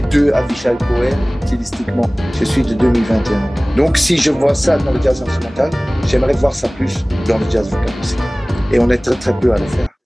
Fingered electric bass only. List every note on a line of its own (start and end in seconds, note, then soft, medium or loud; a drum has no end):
0.00 0.12 G1 loud
0.35 0.47 B1 medium
0.81 0.97 A#1 loud
0.96 1.08 G#1 medium
1.11 1.35 G1 loud
1.42 1.54 G1 medium
1.72 muted fingered electric bass stroke medium
1.87 2.00 G2 loud
2.18 2.31 F2 medium
2.34 2.58 D2 loud
2.80 2.92 A#1 medium
3.26 3.42 B1 loud
3.42 3.57 C#2 medium
3.57 3.82 C2 loud
3.88 4.00 C2 medium
4.19 muted fingered electric bass stroke soft
4.34 4.46 C3 medium
4.65 4.77 G2 medium
4.80 5.04 C2 loud
5.26 5.39 E2 medium
5.72 5.85 D2 loud
5.88 6.00 G#1 medium
6.03 6.28 G1 loud
6.34 6.46 G1 loud
6.65 muted fingered electric bass stroke medium
6.80 6.92 G2 loud
7.10 7.26 F2 medium
7.26 7.51 D2 loud
7.72 7.84 A#1 loud
8.18 8.31 B1 medium
8.34 8.46 G#1 medium
8.49 8.74 G1 loud
8.80 8.93 G1 loud
9.11 muted fingered electric bass stroke soft
9.26 9.38 G2 medium
9.57 9.69 D2 medium
9.73 9.86 G1 medium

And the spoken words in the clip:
deux Avishai Cohen, stylistiquement. Je suis de 2021. Donc, si je vois ça dans le jazz instrumental, j'aimerais voir ça plus dans le jazz vocal aussi. Et on est très, très peu à le faire.